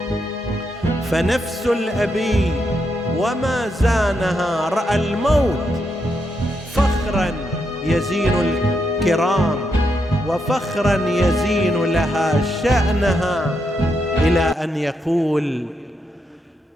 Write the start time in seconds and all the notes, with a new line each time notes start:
Already playing: G#3 G#4 B4 D#5
0.10 G#1 G#2 G#3
0.47 G#1 G#2 B3
0.84 E1 E2 G#3 B3 G#4 B4 E5, taiko
1.21 E1 E2 B3
1.95 E1 E2 B3
2.32 E1 E2 B3, taiko
2.69 E1 E2 B3
3.05 E1 E2 G#3
3.43 E1 E2 B3
3.80 E1 E2 G#3 B3 G#4 B4 E5, taiko, cymbal swell
4.18 E1 E2 B3
4.92 E1 E2 B3
5.29 E1 E2 B3, taiko
5.66 E1 E2 B3
6.03 E1 E2 G#3
6.40 E1 E2 B3
6.77 G#1 G#2 B3 G#4 D#5, taiko, impact
7.14 G#1 G#2 B3 G#4, taiko mid
7.52 taiko mid
7.88 G#1 G#2 B3 G#4, taiko mid
8.25 G#1 G#2 B3 G#4, taiko
8.62 G#1 G#2 B3 G#4
8.99 G#1 G#2 B3 D#4
9.37 G#1 G#2 B3 G#4, taiko mid
9.73 G#1 G#2 B3 G#4 D#5, taiko
10.11 G#1 G#2 B3 G#4, taiko mid
10.48 taiko mid
10.85 G#1 G#2 B3 G#4, taiko mid
11.22 G#1 G#2 B3 G#4, taiko
11.58 G#1 G#2 B3 G#4
11.95 G#1 G#2 B3 D#4
12.32 G#1 G#2 B3 G#4, taiko mid
12.70 E1 E2 B3 G#4 E5, taiko
13.06 E1 E2 B3 G#4, taiko mid
13.45 taiko mid
13.80 E1 E2 B3 G#4, taiko mid
14.17 E1 E2 B3 G#4, taiko